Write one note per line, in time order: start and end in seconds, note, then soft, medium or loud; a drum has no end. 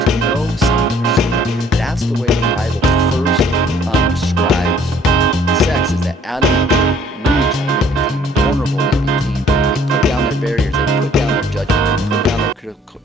0.06 0.26 A#2 loud
0.06 muted clean electric guitar stroke soft
0.06 kick loud
0.06 snare medium
0.21 0.33 G#3 medium
0.21 0.33 C#4 medium
0.21 0.34 F4 medium
0.21 0.34 C5 medium
0.21 closed hi-hat soft
0.34 0.54 A1 medium
0.34 muted clean electric guitar stroke soft
0.34 open hi-hat medium
0.49 muted clean electric guitar stroke soft
0.49 closed hi-hat soft
0.61 0.81 A#1 loud
0.61 0.87 G#3 medium
0.61 0.87 C#4 medium
0.61 0.88 F4 medium
0.61 0.88 C5 medium
0.61 kick loud
0.61 closed hi-hat medium
0.78 closed hi-hat soft
0.90 1.09 A#2 medium
0.90 closed hi-hat medium
1.04 1.16 G#3 medium
1.04 1.15 C#4 medium
1.04 1.15 F4 medium
1.04 1.15 C5 medium
1.04 closed hi-hat soft
1.17 1.36 A#1 loud
1.17 kick loud
1.17 snare loud
1.32 1.44 G#3 medium
1.32 1.44 C#4 medium
1.32 1.45 F4 medium
1.32 1.45 C5 medium
1.32 closed hi-hat soft
1.45 1.64 A#2 medium
1.45 snare soft
1.45 closed hi-hat medium
1.59 muted clean electric guitar stroke soft
1.59 closed hi-hat medium
1.72 1.83 A#1 loud
1.72 muted clean electric guitar stroke soft
1.72 kick loud
1.72 closed hi-hat medium
1.87 1.97 A#1 medium
1.87 muted clean electric guitar stroke soft
1.87 closed hi-hat soft
2.01 2.20 A#2 loud
2.01 closed hi-hat medium
2.15 muted clean electric guitar stroke soft
2.15 closed hi-hat soft
2.27 2.47 A#2 loud
2.27 muted clean electric guitar stroke soft
2.27 kick loud
2.27 snare medium
2.42 2.54 G#3 medium
2.42 2.55 C#4 medium
2.42 2.55 F4 medium
2.42 2.55 C5 medium
2.42 closed hi-hat soft
2.56 2.75 E1 medium
2.56 muted clean electric guitar stroke soft
2.56 open hi-hat medium
2.70 muted clean electric guitar stroke soft
2.70 closed hi-hat soft
2.82 3.13 F1 loud
2.82 3.09 C4 medium
2.82 3.09 D#4 medium
2.82 3.09 G#4 medium
2.82 3.10 C5 medium
2.82 kick loud
2.82 closed hi-hat medium
2.99 closed hi-hat soft
3.11 3.31 F2 medium
3.11 muted clean electric guitar stroke soft
3.11 closed hi-hat medium
3.25 3.37 C4 medium
3.25 3.37 D#4 medium
3.25 3.37 G#4 medium
3.25 3.36 C5 medium
3.25 closed hi-hat medium
3.38 3.68 F1 loud
3.38 muted clean electric guitar stroke medium
3.38 kick loud
3.38 snare loud
3.53 3.65 C4 medium
3.53 3.65 D#4 medium
3.53 3.65 G#4 medium
3.53 3.66 C5 medium
3.53 closed hi-hat soft
3.66 3.86 F2 medium
3.66 muted clean electric guitar stroke soft
3.66 snare soft
3.66 closed hi-hat medium
3.81 muted clean electric guitar stroke medium
3.81 closed hi-hat medium
3.94 4.04 F1 loud
3.94 4.09 C4 medium
3.94 4.09 D#4 medium
3.94 4.08 G#4 medium
3.94 4.08 C5 loud
3.94 kick loud
3.94 closed hi-hat medium
4.09 4.18 F1 medium
4.09 muted clean electric guitar stroke soft
4.09 closed hi-hat soft
4.22 4.41 F2 loud
4.22 muted clean electric guitar stroke soft
4.22 closed hi-hat medium
4.37 4.48 C4 medium
4.37 4.48 D#4 medium
4.37 4.48 G#4 medium
4.37 4.47 C5 medium
4.37 closed hi-hat soft
4.50 4.69 F2 medium
4.50 muted clean electric guitar stroke soft
4.50 kick medium
4.50 snare loud
4.64 4.76 C4 medium
4.64 4.77 D#4 medium
4.64 4.77 G#4 medium
4.64 4.78 C5 medium
4.64 closed hi-hat soft
4.77 4.97 E1 medium
4.77 muted clean electric guitar stroke soft
4.77 open hi-hat medium
4.92 muted clean electric guitar stroke soft
4.92 closed hi-hat soft
5.05 5.24 F1 loud
5.05 5.31 C4 medium
5.05 5.31 D#4 medium
5.05 5.31 G#4 medium
5.05 5.32 C5 loud
5.05 kick loud
5.05 closed hi-hat medium
5.20 closed hi-hat medium
5.32 5.52 F2 medium
5.32 muted clean electric guitar stroke soft
5.32 closed hi-hat medium
5.47 5.59 C4 medium
5.47 5.58 D#4 medium
5.47 5.58 G#4 medium
5.47 5.58 C5 medium
5.47 closed hi-hat medium
5.60 5.80 F1 loud
5.60 kick loud
5.60 snare loud
5.75 5.86 C4 medium
5.75 5.87 D#4 medium
5.75 5.87 G#4 medium
5.75 5.88 C5 medium
5.75 closed hi-hat soft
5.87 6.08 F2 loud
5.87 muted clean electric guitar stroke soft
5.87 closed hi-hat medium
6.02 muted clean electric guitar stroke medium
6.02 closed hi-hat soft
6.42 6.62 F1 loud
6.42 6.63 C4 medium
6.42 6.62 D#4 loud
6.42 6.62 G#4 medium
6.42 6.62 C5 loud
6.42 kick loud
6.42 snare loud
6.42 crash medium
6.69 6.90 F1 loud
6.69 6.90 C4 medium
6.69 6.90 D#4 medium
6.69 6.90 G#4 medium
6.69 6.89 C5 medium
6.69 kick medium
6.69 snare medium
6.69 crash medium
7.25 7.45 C#2 loud
7.25 7.36 G3 medium
7.25 7.36 D4 medium
7.25 7.37 E4 medium
7.25 7.38 B4 medium
7.25 kick loud
7.25 crash medium
7.36 7.51 G#3 medium
7.36 7.51 D#4 medium
7.36 7.52 F4 medium
7.36 7.52 C5 medium
7.41 closed hi-hat soft
7.54 7.73 C#3 medium
7.54 closed hi-hat medium
7.68 7.80 G#3 soft
7.68 7.80 D#4 medium
7.68 7.80 F4 medium
7.68 7.79 C5 medium
7.68 closed hi-hat soft
7.81 8.01 C#2 medium
7.81 muted clean electric guitar stroke soft
7.81 kick loud
7.81 closed hi-hat medium
7.96 8.08 G#3 medium
7.96 8.09 D#4 medium
7.96 8.09 F4 medium
7.96 8.10 C5 medium
7.96 closed hi-hat soft
8.09 8.29 C#3 medium
8.09 muted clean electric guitar stroke soft
8.09 closed hi-hat soft
8.24 muted clean electric guitar stroke soft
8.24 closed hi-hat soft
8.36 8.47 C#2 medium
8.36 8.52 G#3 medium
8.36 8.52 D#4 medium
8.36 8.51 F4 medium
8.36 8.50 C5 medium
8.36 kick loud
8.36 closed hi-hat medium
8.52 8.61 C#2 medium
8.52 muted clean electric guitar stroke soft
8.52 closed hi-hat soft
8.65 8.84 C#3 medium
8.65 muted clean electric guitar stroke soft
8.65 closed hi-hat medium
8.78 8.91 G#3 soft
8.78 8.90 D#4 medium
8.78 8.90 F4 medium
8.78 8.90 C5 medium
8.78 closed hi-hat soft
8.92 9.21 C#3 medium
8.92 kick loud
8.92 closed hi-hat medium
9.07 9.19 G#3 medium
9.07 9.19 D#4 medium
9.07 9.19 F4 medium
9.07 9.20 C5 medium
9.07 closed hi-hat soft
9.20 9.39 C2 medium
9.20 closed hi-hat medium
9.35 muted clean electric guitar stroke soft
9.35 closed hi-hat soft
9.48 9.67 C#2 loud
9.48 9.74 G#3 medium
9.48 9.74 D#4 medium
9.48 9.74 F4 medium
9.48 9.74 C5 medium
9.48 kick medium
9.48 closed hi-hat medium
9.63 closed hi-hat soft
9.75 9.95 C#3 medium
9.75 muted clean electric guitar stroke soft
9.75 closed hi-hat medium
9.90 10.02 G#3 medium
9.90 10.01 D#4 medium
9.90 10.01 F4 medium
9.90 10.01 C5 medium
9.90 closed hi-hat soft
10.03 10.22 C#2 medium
10.03 muted clean electric guitar stroke soft
10.03 kick loud
10.03 snare loud
10.17 10.30 G#3 medium
10.17 10.30 D#4 medium
10.17 10.31 F4 medium
10.17 10.31 C5 medium
10.17 closed hi-hat soft
10.30 10.50 C#3 medium
10.30 muted clean electric guitar stroke soft
10.30 closed hi-hat medium
10.46 muted clean electric guitar stroke soft
10.46 closed hi-hat soft
10.58 10.69 C#2 medium
10.58 muted clean electric guitar stroke soft
10.58 kick loud
10.58 closed hi-hat medium
10.73 10.82 C#2 medium
10.73 10.85 G#3 medium
10.73 10.85 D#4 medium
10.73 10.85 F4 medium
10.73 10.84 C5 medium
10.73 closed hi-hat soft
10.86 11.06 C#3 loud
10.86 11.02 G#3 medium
10.86 11.01 D#4 medium
10.86 11.00 F4 medium
10.86 10.99 C5 medium
10.86 closed hi-hat medium
11.01 muted clean electric guitar stroke soft
11.01 closed hi-hat soft
11.13 11.34 C#3 medium
11.13 muted clean electric guitar stroke soft
11.13 kick medium
11.13 snare medium
11.28 11.40 G#3 medium
11.28 11.41 D#4 medium
11.28 11.41 F4 medium
11.28 11.41 C5 medium
11.28 closed hi-hat soft
11.41 11.61 G1 medium
11.41 muted clean electric guitar stroke soft
11.41 closed hi-hat medium
11.56 muted clean electric guitar stroke soft
11.56 closed hi-hat soft
11.69 11.99 G#1 medium
11.69 11.95 A#3 medium
11.69 11.95 D#4 medium
11.69 11.96 F#4 medium
11.69 11.96 C5 medium
11.69 kick loud
11.69 closed hi-hat medium
11.85 closed hi-hat soft
11.97 12.17 G#2 medium
11.97 closed hi-hat medium
12.11 12.22 A#3 soft
12.11 12.23 D#4 medium
12.11 12.23 F#4 medium
12.11 12.22 C5 medium
12.11 closed hi-hat soft
12.23 12.45 G#1 medium
12.23 muted clean electric guitar stroke soft
12.23 kick loud
12.23 snare loud
12.38 12.51 A#3 medium
12.38 12.51 D#4 medium
12.38 12.52 F#4 medium
12.38 12.52 C5 medium
12.38 closed hi-hat soft